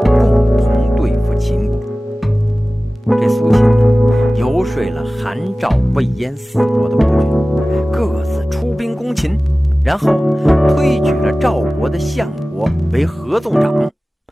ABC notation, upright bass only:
X:1
M:4/4
L:1/16
Q:"Swing 16ths" 1/4=69
K:Dlyd
V:1 name="Upright bass" clef=bass
A,,,8 z2 G,,,3 z3 | A,,,8 z2 B,,,2 z4 | D,,8 z2 C,,3 z3 | D,,8 z2 E,,2 z4 |]